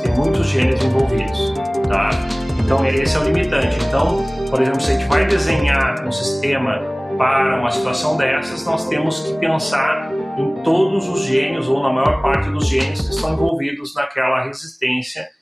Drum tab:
HH |x--x--x--x--x-----x--x--x--x--x--x--x--x-----x--|x--x--x--x--x-----o--x--x--x--x--x--x--x-----x--|x--x--x--x--x-----x--x--x--x--x--x--x--x-----x--|x--x--x--x--x-----o--x--x--x--x--x--x-x-x----x--|
CP |------------------------x-----------------------|------------------x-----x-----------------------|------------------------x-----------------------|------------------x-----x-----------------------|
SD |------------------------o-----------------------|------------------o-----o-----------------------|------------------------o-----------------------|------------------o-----o-----------------------|
BD |o--------o--------o-----------o-----------------|---------o--------o-----------o--o--------------|o--------o--------o-----------o-----------------|---------o--------o-----------o--o--------------|

HH |------------------------------------------------|------------------------------------------------|------------------------------------------------|------------------------------------------------|
CP |------------------------------------------------|------------------------------------------------|------------------------------------------------|------------------------------------------------|
SD |------------------------------------------------|------------------------------------------------|------------------------------------------------|------------------------------------------------|
BD |------------------------------------------------|------------------------------------------------|------------------------------------------------|------------------------------------------------|

HH |------------------------------------------------|
CP |------------------------x-----------x-----------|
SD |------------------------o-----------o-----------|
BD |o--------o--------o-----------o-----------------|